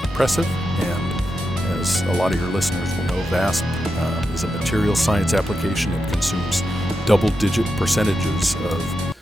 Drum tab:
HH |x-x-x-xxx-xxx-xx|x-x-x-x-x-x-x-x-|x-x-x-xxx-xxx-xx|
SD |----o-------o---|----o-------o---|----o------oo---|
BD |o-----o-----o---|o-----o-----o---|o-----o-----o---|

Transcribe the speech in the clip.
impressive. And as a lot of your listeners will know, VASP um, is a material science application. It consumes double digit percentages of